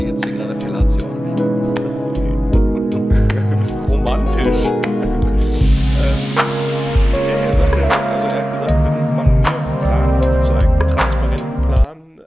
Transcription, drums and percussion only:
0, 0, Header, 1, 2, 480
1, 0, Start_track
1, 0, Tempo, 769231
1, 1580, Time_signature, 4, 2, 24, 8
1, 7393, End_track
2, 0, Start_track
2, 0, Title_t, "Drums"
2, 141, Note_on_c, 9, 42, 58
2, 142, Note_on_c, 9, 26, 105
2, 203, Note_off_c, 9, 42, 0
2, 204, Note_off_c, 9, 26, 0
2, 379, Note_on_c, 9, 42, 73
2, 442, Note_off_c, 9, 42, 0
2, 500, Note_on_c, 9, 36, 95
2, 562, Note_off_c, 9, 36, 0
2, 620, Note_on_c, 9, 42, 69
2, 683, Note_off_c, 9, 42, 0
2, 857, Note_on_c, 9, 42, 69
2, 920, Note_off_c, 9, 42, 0
2, 1097, Note_on_c, 9, 42, 61
2, 1102, Note_on_c, 9, 26, 104
2, 1159, Note_off_c, 9, 42, 0
2, 1164, Note_off_c, 9, 26, 0
2, 1341, Note_on_c, 9, 42, 68
2, 1404, Note_off_c, 9, 42, 0
2, 1580, Note_on_c, 9, 36, 117
2, 1580, Note_on_c, 9, 42, 72
2, 1642, Note_off_c, 9, 36, 0
2, 1642, Note_off_c, 9, 42, 0
2, 1820, Note_on_c, 9, 42, 61
2, 1882, Note_off_c, 9, 42, 0
2, 1939, Note_on_c, 9, 36, 97
2, 2002, Note_off_c, 9, 36, 0
2, 2058, Note_on_c, 9, 42, 62
2, 2059, Note_on_c, 9, 26, 106
2, 2120, Note_off_c, 9, 42, 0
2, 2121, Note_off_c, 9, 26, 0
2, 2298, Note_on_c, 9, 42, 68
2, 2361, Note_off_c, 9, 42, 0
2, 2419, Note_on_c, 9, 36, 98
2, 2481, Note_off_c, 9, 36, 0
2, 2538, Note_on_c, 9, 42, 70
2, 2601, Note_off_c, 9, 42, 0
2, 2774, Note_on_c, 9, 42, 68
2, 2837, Note_off_c, 9, 42, 0
2, 3015, Note_on_c, 9, 42, 58
2, 3020, Note_on_c, 9, 26, 109
2, 3077, Note_off_c, 9, 42, 0
2, 3082, Note_off_c, 9, 26, 0
2, 3258, Note_on_c, 9, 42, 41
2, 3259, Note_on_c, 9, 36, 90
2, 3321, Note_off_c, 9, 36, 0
2, 3321, Note_off_c, 9, 42, 0
2, 3379, Note_on_c, 9, 42, 67
2, 3441, Note_off_c, 9, 42, 0
2, 3499, Note_on_c, 9, 36, 118
2, 3499, Note_on_c, 9, 42, 76
2, 3499, Note_on_c, 9, 49, 95
2, 3561, Note_off_c, 9, 42, 0
2, 3561, Note_off_c, 9, 49, 0
2, 3562, Note_off_c, 9, 36, 0
2, 3980, Note_on_c, 9, 42, 67
2, 3981, Note_on_c, 9, 39, 114
2, 4042, Note_off_c, 9, 42, 0
2, 4043, Note_off_c, 9, 39, 0
2, 4339, Note_on_c, 9, 36, 105
2, 4401, Note_off_c, 9, 36, 0
2, 4460, Note_on_c, 9, 42, 77
2, 4523, Note_off_c, 9, 42, 0
2, 4696, Note_on_c, 9, 42, 69
2, 4699, Note_on_c, 9, 36, 89
2, 4758, Note_off_c, 9, 42, 0
2, 4761, Note_off_c, 9, 36, 0
2, 4823, Note_on_c, 9, 37, 94
2, 4885, Note_off_c, 9, 37, 0
2, 4936, Note_on_c, 9, 42, 59
2, 4941, Note_on_c, 9, 39, 114
2, 4998, Note_off_c, 9, 42, 0
2, 5003, Note_off_c, 9, 39, 0
2, 5181, Note_on_c, 9, 42, 69
2, 5243, Note_off_c, 9, 42, 0
2, 5419, Note_on_c, 9, 42, 83
2, 5482, Note_off_c, 9, 42, 0
2, 5779, Note_on_c, 9, 36, 102
2, 5841, Note_off_c, 9, 36, 0
2, 5900, Note_on_c, 9, 42, 65
2, 5901, Note_on_c, 9, 39, 110
2, 5962, Note_off_c, 9, 42, 0
2, 5963, Note_off_c, 9, 39, 0
2, 6381, Note_on_c, 9, 42, 76
2, 6443, Note_off_c, 9, 42, 0
2, 6617, Note_on_c, 9, 42, 71
2, 6620, Note_on_c, 9, 36, 90
2, 6680, Note_off_c, 9, 42, 0
2, 6682, Note_off_c, 9, 36, 0
2, 6744, Note_on_c, 9, 37, 94
2, 6806, Note_off_c, 9, 37, 0
2, 6856, Note_on_c, 9, 42, 63
2, 6861, Note_on_c, 9, 39, 118
2, 6919, Note_off_c, 9, 42, 0
2, 6924, Note_off_c, 9, 39, 0
2, 7101, Note_on_c, 9, 42, 71
2, 7163, Note_off_c, 9, 42, 0
2, 7340, Note_on_c, 9, 36, 123
2, 7341, Note_on_c, 9, 42, 80
2, 7393, Note_off_c, 9, 36, 0
2, 7393, Note_off_c, 9, 42, 0
2, 7393, End_track
0, 0, End_of_file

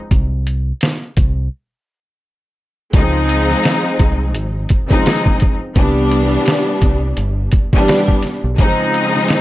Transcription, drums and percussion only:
0, 0, Header, 1, 2, 480
1, 0, Start_track
1, 0, Tempo, 705882
1, 78, Time_signature, 4, 2, 24, 8
1, 6397, End_track
2, 0, Start_track
2, 0, Title_t, "Drums"
2, 75, Note_on_c, 9, 42, 89
2, 77, Note_on_c, 9, 36, 111
2, 143, Note_off_c, 9, 42, 0
2, 145, Note_off_c, 9, 36, 0
2, 318, Note_on_c, 9, 42, 86
2, 386, Note_off_c, 9, 42, 0
2, 550, Note_on_c, 9, 42, 84
2, 564, Note_on_c, 9, 38, 109
2, 618, Note_off_c, 9, 42, 0
2, 632, Note_off_c, 9, 38, 0
2, 793, Note_on_c, 9, 42, 74
2, 797, Note_on_c, 9, 36, 89
2, 861, Note_off_c, 9, 42, 0
2, 865, Note_off_c, 9, 36, 0
2, 1995, Note_on_c, 9, 42, 91
2, 1997, Note_on_c, 9, 36, 111
2, 2063, Note_off_c, 9, 42, 0
2, 2065, Note_off_c, 9, 36, 0
2, 2238, Note_on_c, 9, 42, 87
2, 2306, Note_off_c, 9, 42, 0
2, 2389, Note_on_c, 9, 38, 37
2, 2457, Note_off_c, 9, 38, 0
2, 2471, Note_on_c, 9, 42, 85
2, 2485, Note_on_c, 9, 38, 107
2, 2539, Note_off_c, 9, 42, 0
2, 2553, Note_off_c, 9, 38, 0
2, 2716, Note_on_c, 9, 42, 76
2, 2718, Note_on_c, 9, 36, 91
2, 2784, Note_off_c, 9, 42, 0
2, 2786, Note_off_c, 9, 36, 0
2, 2955, Note_on_c, 9, 42, 83
2, 3023, Note_off_c, 9, 42, 0
2, 3190, Note_on_c, 9, 42, 75
2, 3199, Note_on_c, 9, 36, 94
2, 3258, Note_off_c, 9, 42, 0
2, 3267, Note_off_c, 9, 36, 0
2, 3336, Note_on_c, 9, 36, 94
2, 3404, Note_off_c, 9, 36, 0
2, 3441, Note_on_c, 9, 42, 93
2, 3447, Note_on_c, 9, 38, 117
2, 3509, Note_off_c, 9, 42, 0
2, 3515, Note_off_c, 9, 38, 0
2, 3577, Note_on_c, 9, 36, 91
2, 3645, Note_off_c, 9, 36, 0
2, 3671, Note_on_c, 9, 42, 67
2, 3687, Note_on_c, 9, 36, 93
2, 3739, Note_off_c, 9, 42, 0
2, 3755, Note_off_c, 9, 36, 0
2, 3915, Note_on_c, 9, 42, 88
2, 3917, Note_on_c, 9, 36, 113
2, 3983, Note_off_c, 9, 42, 0
2, 3985, Note_off_c, 9, 36, 0
2, 4158, Note_on_c, 9, 42, 87
2, 4226, Note_off_c, 9, 42, 0
2, 4391, Note_on_c, 9, 42, 85
2, 4405, Note_on_c, 9, 38, 108
2, 4459, Note_off_c, 9, 42, 0
2, 4473, Note_off_c, 9, 38, 0
2, 4635, Note_on_c, 9, 42, 75
2, 4638, Note_on_c, 9, 36, 89
2, 4703, Note_off_c, 9, 42, 0
2, 4706, Note_off_c, 9, 36, 0
2, 4874, Note_on_c, 9, 42, 82
2, 4942, Note_off_c, 9, 42, 0
2, 5110, Note_on_c, 9, 42, 75
2, 5119, Note_on_c, 9, 36, 95
2, 5178, Note_off_c, 9, 42, 0
2, 5187, Note_off_c, 9, 36, 0
2, 5256, Note_on_c, 9, 36, 96
2, 5324, Note_off_c, 9, 36, 0
2, 5360, Note_on_c, 9, 42, 91
2, 5367, Note_on_c, 9, 38, 119
2, 5428, Note_off_c, 9, 42, 0
2, 5435, Note_off_c, 9, 38, 0
2, 5497, Note_on_c, 9, 36, 92
2, 5565, Note_off_c, 9, 36, 0
2, 5593, Note_on_c, 9, 42, 70
2, 5607, Note_on_c, 9, 38, 36
2, 5661, Note_off_c, 9, 42, 0
2, 5675, Note_off_c, 9, 38, 0
2, 5836, Note_on_c, 9, 42, 89
2, 5837, Note_on_c, 9, 36, 117
2, 5904, Note_off_c, 9, 42, 0
2, 5905, Note_off_c, 9, 36, 0
2, 6080, Note_on_c, 9, 42, 90
2, 6148, Note_off_c, 9, 42, 0
2, 6230, Note_on_c, 9, 38, 38
2, 6298, Note_off_c, 9, 38, 0
2, 6313, Note_on_c, 9, 42, 84
2, 6326, Note_on_c, 9, 38, 108
2, 6381, Note_off_c, 9, 42, 0
2, 6394, Note_off_c, 9, 38, 0
2, 6397, End_track
0, 0, End_of_file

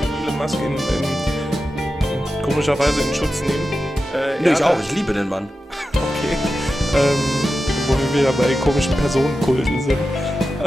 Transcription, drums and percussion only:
0, 0, Header, 1, 2, 480
1, 0, Start_track
1, 0, Tempo, 493827
1, 29, Time_signature, 4, 2, 24, 8
1, 10348, End_track
2, 0, Start_track
2, 0, Title_t, "Drums"
2, 26, Note_on_c, 9, 42, 95
2, 28, Note_on_c, 9, 36, 101
2, 124, Note_off_c, 9, 42, 0
2, 126, Note_off_c, 9, 36, 0
2, 272, Note_on_c, 9, 42, 66
2, 369, Note_off_c, 9, 42, 0
2, 508, Note_on_c, 9, 42, 81
2, 516, Note_on_c, 9, 38, 100
2, 605, Note_off_c, 9, 42, 0
2, 613, Note_off_c, 9, 38, 0
2, 743, Note_on_c, 9, 42, 76
2, 840, Note_off_c, 9, 42, 0
2, 868, Note_on_c, 9, 36, 90
2, 878, Note_on_c, 9, 38, 35
2, 966, Note_off_c, 9, 36, 0
2, 975, Note_off_c, 9, 38, 0
2, 993, Note_on_c, 9, 42, 96
2, 1090, Note_off_c, 9, 42, 0
2, 1232, Note_on_c, 9, 36, 75
2, 1239, Note_on_c, 9, 42, 66
2, 1329, Note_off_c, 9, 36, 0
2, 1336, Note_off_c, 9, 42, 0
2, 1476, Note_on_c, 9, 42, 102
2, 1484, Note_on_c, 9, 38, 120
2, 1573, Note_off_c, 9, 42, 0
2, 1581, Note_off_c, 9, 38, 0
2, 1724, Note_on_c, 9, 42, 74
2, 1821, Note_off_c, 9, 42, 0
2, 1953, Note_on_c, 9, 36, 106
2, 1964, Note_on_c, 9, 42, 93
2, 2051, Note_off_c, 9, 36, 0
2, 2061, Note_off_c, 9, 42, 0
2, 2190, Note_on_c, 9, 42, 81
2, 2287, Note_off_c, 9, 42, 0
2, 2427, Note_on_c, 9, 42, 84
2, 2435, Note_on_c, 9, 38, 105
2, 2525, Note_off_c, 9, 42, 0
2, 2532, Note_off_c, 9, 38, 0
2, 2562, Note_on_c, 9, 38, 30
2, 2659, Note_off_c, 9, 38, 0
2, 2666, Note_on_c, 9, 42, 71
2, 2674, Note_on_c, 9, 38, 35
2, 2764, Note_off_c, 9, 42, 0
2, 2771, Note_off_c, 9, 38, 0
2, 2786, Note_on_c, 9, 36, 85
2, 2883, Note_off_c, 9, 36, 0
2, 2903, Note_on_c, 9, 42, 102
2, 3000, Note_off_c, 9, 42, 0
2, 3141, Note_on_c, 9, 42, 63
2, 3144, Note_on_c, 9, 36, 74
2, 3238, Note_off_c, 9, 42, 0
2, 3242, Note_off_c, 9, 36, 0
2, 3377, Note_on_c, 9, 42, 93
2, 3385, Note_on_c, 9, 38, 119
2, 3475, Note_off_c, 9, 42, 0
2, 3482, Note_off_c, 9, 38, 0
2, 3514, Note_on_c, 9, 38, 29
2, 3612, Note_off_c, 9, 38, 0
2, 3625, Note_on_c, 9, 42, 59
2, 3722, Note_off_c, 9, 42, 0
2, 3850, Note_on_c, 9, 49, 97
2, 3859, Note_on_c, 9, 36, 97
2, 3947, Note_off_c, 9, 49, 0
2, 3957, Note_off_c, 9, 36, 0
2, 5772, Note_on_c, 9, 49, 116
2, 5775, Note_on_c, 9, 36, 117
2, 5869, Note_off_c, 9, 49, 0
2, 5872, Note_off_c, 9, 36, 0
2, 6254, Note_on_c, 9, 46, 65
2, 6262, Note_on_c, 9, 38, 106
2, 6352, Note_off_c, 9, 46, 0
2, 6359, Note_off_c, 9, 38, 0
2, 6497, Note_on_c, 9, 36, 94
2, 6594, Note_off_c, 9, 36, 0
2, 6618, Note_on_c, 9, 36, 81
2, 6715, Note_off_c, 9, 36, 0
2, 6736, Note_on_c, 9, 46, 63
2, 6737, Note_on_c, 9, 36, 110
2, 6833, Note_off_c, 9, 46, 0
2, 6834, Note_off_c, 9, 36, 0
2, 7223, Note_on_c, 9, 46, 64
2, 7231, Note_on_c, 9, 38, 123
2, 7321, Note_off_c, 9, 46, 0
2, 7328, Note_off_c, 9, 38, 0
2, 7460, Note_on_c, 9, 36, 76
2, 7557, Note_off_c, 9, 36, 0
2, 7700, Note_on_c, 9, 36, 116
2, 7703, Note_on_c, 9, 46, 68
2, 7797, Note_off_c, 9, 36, 0
2, 7800, Note_off_c, 9, 46, 0
2, 8174, Note_on_c, 9, 46, 59
2, 8181, Note_on_c, 9, 38, 104
2, 8271, Note_off_c, 9, 46, 0
2, 8279, Note_off_c, 9, 38, 0
2, 8418, Note_on_c, 9, 36, 94
2, 8516, Note_off_c, 9, 36, 0
2, 8541, Note_on_c, 9, 36, 85
2, 8638, Note_off_c, 9, 36, 0
2, 8664, Note_on_c, 9, 36, 105
2, 8666, Note_on_c, 9, 46, 74
2, 8761, Note_off_c, 9, 36, 0
2, 8763, Note_off_c, 9, 46, 0
2, 9144, Note_on_c, 9, 46, 69
2, 9152, Note_on_c, 9, 38, 115
2, 9241, Note_off_c, 9, 46, 0
2, 9249, Note_off_c, 9, 38, 0
2, 9383, Note_on_c, 9, 36, 81
2, 9481, Note_off_c, 9, 36, 0
2, 9625, Note_on_c, 9, 36, 117
2, 9636, Note_on_c, 9, 46, 65
2, 9723, Note_off_c, 9, 36, 0
2, 9733, Note_off_c, 9, 46, 0
2, 10109, Note_on_c, 9, 46, 66
2, 10117, Note_on_c, 9, 38, 117
2, 10206, Note_off_c, 9, 46, 0
2, 10214, Note_off_c, 9, 38, 0
2, 10348, End_track
0, 0, End_of_file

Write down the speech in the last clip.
ich Elon Musk in, in komischerweise in Schutz nehmen. Äh, nee, ich auch, ich liebe den Mann. Okay. Ähm, wo wir wieder bei komischen Personenkulten sind. Ähm,